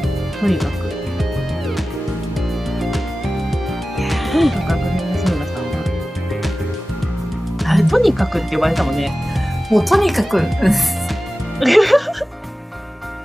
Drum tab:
HH |x-xxx-xxxxxxxxox|x-xxx-xxxxxxxxox|x-xxx-xxx-xxxxox|x-xxx-xxxxxxxxxx|
CP |----x-------x---|----x-------x---|----x-------x---|----x-------x---|
SD |----o-------o---|----o-------o---|----o-------o---|----o-------o---|
BD |o---o---o---o---|o---o---o---o---|o---o---o---o---|o---o---o---o---|

HH |x-xxx-xxxxxxxxxx|
CP |----x-------x---|
SD |----o-------o---|
BD |o---o---o---o---|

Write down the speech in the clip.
とにかく。とにかく赤根安村さんは。あれとにかくって呼ばれたもんね。もうとにかく。